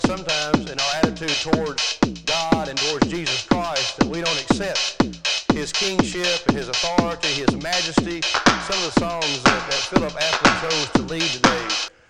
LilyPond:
\new DrumStaff \with { instrumentName = "Drums" } \drummode { \time 4/4 \tempo 4 = 121 <hh bd>16 hh16 hho16 hh16 <hh bd>16 hh16 hho16 hh16 <hh bd>16 hh16 hho16 hh16 <hh bd>16 hh16 hho16 hh16 | <hh bd>16 hh16 hho16 hh16 <hh bd>16 hh16 hho16 hh16 <hh bd>16 hh16 hho16 hh16 <hh bd>16 hh16 hho16 hh16 | <hh bd>16 hh16 hho16 hh16 <hh bd>16 hh16 hho16 hh16 <hh bd>16 hh16 hho16 hh16 <hh bd>16 hh16 hho16 hh16 | <hh bd>16 hh16 hho16 hh16 <hh bd>16 hh16 hho16 hh16 <hh bd>16 hh16 hho16 hh16 <hh bd>16 hh16 hho16 hh16 |
<hh bd>16 hh16 hho16 <hc hh>16 <hc hh bd>16 hh16 hho16 hh16 <hh bd>16 hh16 hho16 hh16 <hc hh bd>16 hh16 hho16 hh16 | <hh bd>16 hh16 hho16 <hc hh>16 <hc hh bd>16 hh16 hho16 hh16 <hh bd>16 hh16 hho16 hh16 <hc hh bd>16 hh16 hho16 hh16 | }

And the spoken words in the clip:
sometimes in our attitude towards God and towards Jesus Christ that we don't accept his kingship and his authority, his majesty. Some of the songs that, that Philip aptly chose to lead today